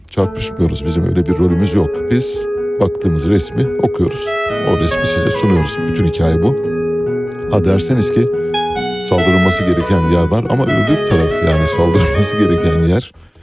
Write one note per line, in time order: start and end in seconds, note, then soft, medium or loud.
0.21 0.85 A3 medium
0.42 1.28 A4 soft
0.85 1.78 A3 soft
1.28 1.78 A4 soft
1.50 4.39 C#4 medium
1.72 2.35 G#4 soft
1.93 2.57 B3 medium
2.36 3.00 G#4 medium
2.57 3.21 B3 soft
3.00 3.43 G#4 soft
3.22 3.64 B3 medium
3.43 4.07 G#4 soft
3.64 4.50 B3 medium
4.07 4.92 G#4 medium
4.27 4.51 E5 medium
4.49 4.89 A2 medium
4.49 5.14 B3 medium
4.49 4.90 D#5 medium
4.91 5.31 E2 medium
4.91 5.57 G#4 medium
4.91 5.37 C#5 medium
5.15 7.06 B3 medium
5.35 5.74 A2 medium
5.35 5.58 B4 medium
5.56 5.99 G#4 medium
5.56 6.20 G#4 medium
5.78 5.97 E2 medium
5.78 6.42 C#4 medium
6.20 6.59 A2 medium
6.20 6.63 G#4 medium
6.42 9.32 C#4 medium
6.63 7.02 E2 medium
6.63 7.27 G#4 medium
7.06 7.45 B2 medium
7.06 7.69 B3 medium
7.27 7.90 G#4 medium
7.48 7.87 E2 medium
7.70 8.33 B3 medium
7.91 8.10 B2 medium
7.91 9.24 G#4 medium
8.33 8.72 E2 medium
8.33 8.75 B3 medium
8.54 10.59 B4 medium
8.54 8.63 G#5 medium
8.76 9.14 B1 medium
8.76 9.39 B3 medium
8.76 9.15 F#5 medium
9.18 9.57 F#2 medium
9.18 10.93 A4 medium
9.18 9.61 E5 medium
9.40 10.03 B3 medium
9.59 9.99 B1 medium
9.59 9.82 D#5 medium
9.81 10.45 F#4 medium
9.81 10.24 B4 medium
10.03 10.22 F#2 medium
10.03 10.66 B3 medium
10.45 10.84 B1 medium
10.45 12.88 F#4 medium
10.67 11.30 B3 medium
10.67 10.89 E5 medium
10.87 11.27 C#2 medium
10.87 11.51 G#4 medium
10.87 11.12 D#5 medium
11.11 11.22 C#5 medium
11.21 11.33 D#5 medium
11.30 11.69 G#2 medium
11.30 11.94 B3 medium
11.30 11.54 E5 medium
11.52 12.15 G#4 medium
11.52 11.75 C#5 medium
11.73 12.12 C#2 medium
11.73 11.96 B4 medium
11.94 12.57 B3 medium
11.94 12.17 C#5 medium
12.15 12.35 G#2 medium
12.15 12.88 G#4 medium
12.15 12.79 D#5 medium
12.58 12.88 C#2 medium
12.58 12.88 B3 medium
12.79 12.88 B4 medium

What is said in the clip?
çarpışmıyoruz. Bizim öyle bir rolümüz yok. Biz baktığımız resmi okuyoruz. O resmi size sunuyoruz. Bütün hikaye bu. Ha derseniz ki saldırılması gereken yer var ama öbür taraf yani saldırılması gereken yer